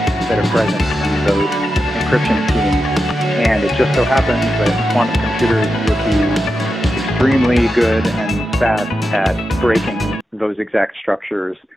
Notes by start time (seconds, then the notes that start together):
Already playing: E3 C#4 E4 F#4 F#5
0.06 A1 A2 E3 A3 C#4 E4 F#4, kick, snare
0.20 snare
0.31 A1 A2 B2 E3 A3 C#4 E4 G#4
0.42 A2, snare
0.50 B5
0.54 A1 C#3 E3 A3 C#4 E4 A4 A5, snare
0.68 D5, snare
0.78 D2 D3 A3 D4 F#4 A4, kick, crash
0.83 A4
0.91 C#5
1.02 A3 D4 F#4, ride
1.16 A4
1.26 D3 A3 D4 F#4 A4 D5, snare, ride
1.30 B5
1.40 D3 C#5
1.50 F#3 A3 D4 F#4 F#5, ride
1.64 A5
1.70 B5
1.74 D2 D3 A3 D4 F#4 A4 A5, kick, snare, ride
1.88 D5
1.98 D2 D3 A3 D4 F#4 A4, ride
2.13 D3 C#5
2.23 D2 A2 D3 A3 D4 F#4 A4 A5, ride
2.37 C#5
2.47 D2 D3 A3 D4 F#4 A4 D5 F#5, kick, ride
2.61 B4
2.71 A3 D4 F#4, kick, ride
2.85 C#5
2.96 D3 A3 D4 F#4 A4 F#5, snare, ride
3.09 D3 D5
3.20 F#3 A3 D4 F#4 C#5, ride
3.24 C#5
3.33 A4
3.44 D2 D3 A3 D4 F#4, kick, ride
3.68 D2 C#3 D3 A3 D4 F#4 G#4, ride
3.84 D3
3.92 B2 D3 A3 D4 F#4 A4, snare, ride
3.96 B1 E5
4.07 D5
4.16 A1 A2 E3 A3 C#4 E4 A4, kick, ride
4.21 F#4
4.29 C#5
4.41 A3 C#4 E4 F#4, snare, ride
4.53 E4 A4
4.64 A2 E3 A3 C#4 E4 D5, snare, ride
4.70 F#4 F#5
4.78 A2 C#5
4.89 A3 C#4 E4 F#5, ride
4.93 E3 C#4 A5
5.01 E4 A5
5.13 A1 E3 A3 C#4 E4 F#4 A4 A5, kick, ride
5.26 C#5
5.38 A1 A2 E3 A3 C#4 E4 A4, ride
5.42 E4
5.50 A2 C#5
5.62 A1 E2 E3 A3 C#4 E4 F#4 A4, ride
5.74 B4
5.86 A1 A2 E3 A3 C#4 E4 C#5 E5, kick, ride
5.90 E4 F#4
5.99 B4
6.11 A3 C#4 E4, kick, snare, ride
6.23 C#5
6.34 A2 E3 A3 C#4 E4 A4, snare, ride
6.47 A2 F#4 D5
6.59 E3 A3 C#4 E4 C#5, snare, ride
6.72 A4
6.83 A1 E3 A3 C#4 E4 F#4, kick, snare
6.96 snare
7.07 A1 A2 E3 A3 C#4 E4 G#4
7.20 A2 E4, mid tom
7.31 A1 E2 E3 A3 C#4 E4 A4, mid tom
7.35 F#4
7.44 D5, floor tom
7.56 A1 A2 C#4 E4 G#4, kick, crash
7.69 C#5
7.81 E2 A4, snare, closed hi-hat
7.93 C#5
8.05 A1 E3 C#4 B4, snare, closed hi-hat
8.18 E4 G#4
8.29 G#1 G#4 E5, closed hi-hat
8.53 A1 E4 C#5, kick, closed hi-hat
8.66 A4
8.77 E2 G#4 C#5, closed hi-hat
8.90 A2 B4
9.02 E4, snare, closed hi-hat
9.15 G#4
9.26 A1 A2 C#4 E4 G#4 B4, kick, closed hi-hat
9.39 E5
9.50 E2 B4, kick, closed hi-hat
9.75 A1 E3 E4 C#5, snare, closed hi-hat
9.88 G#4
10.00 G#1 G#4 B4, closed hi-hat
10.13 C#5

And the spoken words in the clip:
that are present in those encryption schemes. And it just so happens that quantum computers would be extremely good and fast at breaking those exact structures